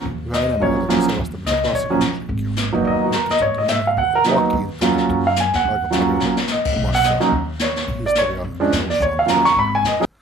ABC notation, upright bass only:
X:1
M:4/4
L:1/8
Q:"Swing" 1/4=215
K:Ebm
V:1 name="Upright bass" clef=bass
E,,4 B,,,4 | E,,2 D,,2 B,,,2 B,,,2 | A,,,3 G,,, E,,4 | A,,4 E,,4 |
E,,4 G,,3 _F,, | E,,4 B,,,4 | =B,,,3 z ^D,,4 | B,,,4 F,,2 _F,,2 |
E,,4 A,,,2 _F,,2 |]